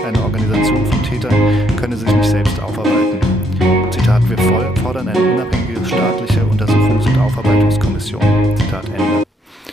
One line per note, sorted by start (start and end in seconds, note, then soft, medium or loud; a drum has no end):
0.15 0.52 G#1 loud
0.15 0.38 G#2 medium
0.15 kick loud
0.15 closed hi-hat medium
0.15 high bongo medium
0.38 0.47 G#2 medium
0.38 0.47 D#3 medium
0.38 cross-stick medium
0.38 closed hi-hat soft
0.53 0.91 G#1 medium
0.53 0.77 G#2 medium
0.53 0.66 G#3 medium
0.53 0.67 C4 medium
0.53 0.77 D#4 medium
0.53 0.71 D#4 loud
0.53 0.67 D#4 medium
0.53 0.77 G#4 medium
0.53 0.72 G#4 loud
0.53 0.77 C5 medium
0.53 0.72 C5 loud
0.53 closed hi-hat medium
0.76 closed hi-hat soft
0.76 high bongo medium
0.92 1.14 C2 medium
0.92 1.05 C3 medium
0.92 kick loud
0.92 cross-stick loud
0.92 closed hi-hat medium
1.14 1.24 G#2 medium
1.14 1.24 D#3 medium
1.14 closed hi-hat medium
1.30 1.67 G#1 medium
1.30 1.53 G#2 medium
1.30 1.43 G#3 medium
1.30 1.44 C4 medium
1.30 1.48 D#4 medium
1.30 1.54 D#4 medium
1.30 1.44 D#4 medium
1.30 1.54 G#4 medium
1.30 1.49 G#4 medium
1.30 1.54 C5 loud
1.30 1.49 C5 medium
1.30 closed hi-hat medium
1.30 low bongo medium
1.53 closed hi-hat soft
1.69 kick loud
1.69 closed hi-hat medium
1.69 high bongo medium
1.91 2.01 G#2 medium
1.91 2.00 D#3 medium
1.91 closed hi-hat medium
2.06 2.44 G#1 medium
2.06 2.30 G#2 medium
2.06 2.20 G#3 medium
2.06 2.20 C4 medium
2.06 2.25 D#4 medium
2.06 2.30 D#4 loud
2.06 2.20 D#4 medium
2.06 2.31 G#4 medium
2.06 2.25 G#4 medium
2.06 2.31 C5 loud
2.06 2.26 C5 medium
2.06 closed hi-hat medium
2.29 muted clean electric guitar stroke soft
2.45 kick loud
2.45 cross-stick loud
2.45 closed hi-hat medium
2.68 2.77 G#2 medium
2.68 2.77 D#3 medium
2.68 closed hi-hat soft
2.68 high bongo medium
2.84 2.97 G#3 medium
2.84 2.97 C4 medium
2.84 3.07 D#4 medium
2.84 2.97 D#4 medium
2.84 3.02 D#4 medium
2.84 3.06 G#4 medium
2.84 3.03 G#4 medium
2.84 3.06 C5 loud
2.84 3.03 C5 loud
2.84 cross-stick medium
2.84 open hi-hat medium
2.84 low bongo medium
3.06 3.13 G#4 soft
3.06 3.13 C5 soft
3.06 closed hi-hat soft
3.22 3.59 F#1 loud
3.22 3.45 F#2 medium
3.22 kick loud
3.22 closed hi-hat medium
3.22 high bongo medium
3.45 3.54 F#2 medium
3.45 3.54 C#3 medium
3.45 closed hi-hat soft
3.61 3.98 F#1 medium
3.61 3.84 F#2 medium
3.61 3.73 F#3 medium
3.61 3.74 A#3 medium
3.61 3.74 C#4 medium
3.61 3.79 F#4 medium
3.61 3.84 F#4 medium
3.61 3.79 A#4 medium
3.61 3.84 A#4 medium
3.61 3.85 C#5 medium
3.61 3.80 C#5 medium
3.61 closed hi-hat medium
3.83 high bongo medium
3.99 4.21 A#1 medium
3.99 4.12 A#2 medium
3.99 kick loud
3.99 cross-stick loud
3.99 closed hi-hat medium
4.21 4.31 F#2 medium
4.21 4.31 C#3 medium
4.21 closed hi-hat medium
4.37 4.75 F#1 medium
4.37 4.61 F#2 medium
4.37 4.50 F#3 medium
4.37 4.51 A#3 medium
4.37 4.51 C#4 medium
4.37 4.55 F#4 medium
4.37 4.61 F#4 medium
4.37 4.61 A#4 medium
4.37 4.56 A#4 medium
4.37 4.61 C#5 medium
4.37 4.56 C#5 medium
4.37 closed hi-hat medium
4.37 low bongo medium
4.60 closed hi-hat soft
4.76 kick loud
4.76 closed hi-hat medium
4.76 high bongo medium
4.99 5.08 F#2 medium
4.99 5.08 C#3 medium
4.99 closed hi-hat soft
5.14 5.27 F#3 medium
5.14 5.27 A#3 medium
5.14 5.27 C#4 medium
5.14 5.32 F#4 medium
5.14 5.38 F#4 medium
5.14 5.38 A#4 medium
5.14 5.33 A#4 medium
5.14 5.33 C#5 medium
5.14 5.38 C#5 loud
5.14 closed hi-hat medium
5.37 muted clean electric guitar stroke soft
5.37 closed hi-hat soft
5.53 kick loud
5.53 cross-stick loud
5.53 closed hi-hat medium
5.75 5.84 F#2 medium
5.75 5.84 C#3 medium
5.75 closed hi-hat soft
5.75 high bongo medium
5.91 6.04 F#3 medium
5.91 6.04 A#3 medium
5.91 6.04 C#4 medium
5.91 6.09 F#4 medium
5.91 6.14 F#4 medium
5.91 6.09 A#4 medium
5.91 6.13 A#4 medium
5.91 6.13 C#5 loud
5.91 6.10 C#5 medium
5.91 open hi-hat medium
5.91 low bongo medium
6.14 6.21 A#4 soft
6.14 6.21 C#5 soft
6.14 closed hi-hat soft
6.30 6.66 G#1 loud
6.30 6.53 G#2 medium
6.30 kick loud
6.30 closed hi-hat loud
6.30 high bongo medium
6.52 6.61 G#2 medium
6.52 closed hi-hat soft
6.68 7.05 G#1 medium
6.68 6.91 G#2 medium
6.68 6.81 D#3 medium
6.68 6.81 G#3 medium
6.68 6.81 C4 medium
6.68 6.86 D#4 medium
6.68 6.91 D#4 medium
6.68 6.91 G#4 medium
6.68 6.86 G#4 loud
6.68 6.92 C5 loud
6.68 6.87 C5 loud
6.68 closed hi-hat medium
6.90 closed hi-hat soft
6.90 high bongo medium
7.06 7.28 C2 medium
7.06 7.20 C3 medium
7.06 kick loud
7.06 cross-stick loud
7.06 closed hi-hat medium
7.29 7.38 G#2 medium
7.29 closed hi-hat medium
7.44 7.82 G#1 medium
7.44 7.68 G#2 medium
7.44 7.57 D#3 medium
7.44 7.57 G#3 medium
7.44 7.58 C4 medium
7.44 7.63 D#4 medium
7.44 7.68 D#4 medium
7.44 7.68 G#4 medium
7.44 7.63 G#4 medium
7.44 7.68 C5 loud
7.44 7.63 C5 medium
7.44 closed hi-hat medium
7.44 low bongo medium
7.83 kick loud
7.83 closed hi-hat medium
7.83 high bongo medium
8.06 8.15 G#2 medium
8.06 closed hi-hat medium
8.21 8.59 G#1 medium
8.21 8.44 G#2 medium
8.21 8.34 D#3 medium
8.21 8.34 G#3 medium
8.21 8.34 C4 medium
8.21 8.39 D#4 medium
8.21 8.45 D#4 medium
8.21 8.39 G#4 medium
8.21 8.45 G#4 medium
8.21 8.40 C5 medium
8.21 8.45 C5 loud
8.21 closed hi-hat medium
8.44 muted clean electric guitar stroke soft
8.44 closed hi-hat soft
8.60 kick loud
8.60 cross-stick loud
8.60 closed hi-hat medium
8.82 8.91 G#2 medium
8.82 closed hi-hat soft
8.82 high bongo medium
8.98 9.11 D#3 medium
8.98 9.11 G#3 medium
8.98 9.11 C4 medium
8.98 9.16 D#4 medium
8.98 9.21 D#4 medium
8.98 9.20 G#4 medium
8.98 9.17 G#4 medium
8.98 9.20 C5 medium
8.98 9.17 C5 medium
8.98 open hi-hat medium
8.98 low bongo medium